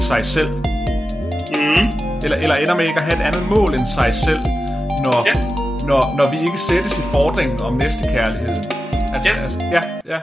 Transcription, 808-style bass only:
0.00 0.62 G1 loud
0.64 0.86 F1 loud
0.87 1.22 F1 loud
1.21 1.42 F2 loud
1.76 2.34 F1 loud
2.32 2.54 F2 loud
3.11 3.54 F1 loud
3.55 3.98 D#1 loud
4.00 4.22 F1 loud
4.23 4.44 G1 loud
4.45 4.99 G1 loud
5.35 6.10 G1 loud
6.69 7.12 G1 loud
7.14 7.78 G1 loud
7.81 8.02 F1 loud
8.03 8.38 F1 loud
8.37 8.58 F2 loud
8.93 9.50 F1 loud
9.49 9.70 F2 loud

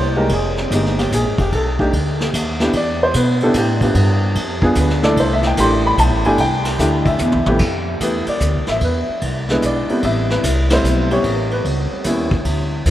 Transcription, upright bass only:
0.00 0.29 C2 loud
0.29 0.69 F1 medium
0.70 1.10 G1 loud
1.11 1.24 A#1 loud
1.24 1.37 G#1 medium
1.37 1.51 F1 medium
1.52 1.92 B1 medium
1.93 2.32 D2 medium
2.34 2.73 D#2 medium
2.73 3.13 E2 medium
3.14 3.53 B2 medium
3.54 3.94 A2 loud
3.95 4.35 G2 medium
4.35 4.75 F2 medium
4.76 5.16 D2 medium
5.16 5.56 C2 medium
5.57 5.97 A1 loud
5.97 6.11 B1 loud
6.11 6.24 A1 medium
6.25 6.38 G1 medium
6.38 6.78 C2 loud
6.79 7.18 D2 loud
7.20 7.35 E2 loud
7.34 7.45 C2 medium
7.46 7.59 A1 medium
7.59 7.99 F2 medium
8.00 8.25 E2 medium
8.27 muted upright bass stroke soft
8.40 8.56 D2 medium
8.55 8.68 C2 medium
8.68 8.80 A1 medium
8.81 9.06 E2 medium
9.09 muted upright bass stroke soft
9.22 9.61 C2 medium
9.62 9.87 B1 medium
9.88 muted upright bass stroke soft
10.03 10.43 A1 medium
10.43 10.83 C2 medium
10.84 11.23 B1 medium
11.24 11.64 A1 medium
11.65 11.90 C#2 medium
11.91 muted upright bass stroke soft
12.05 12.44 D#2 medium
12.45 12.85 D2 medium
12.86 12.90 E2 medium

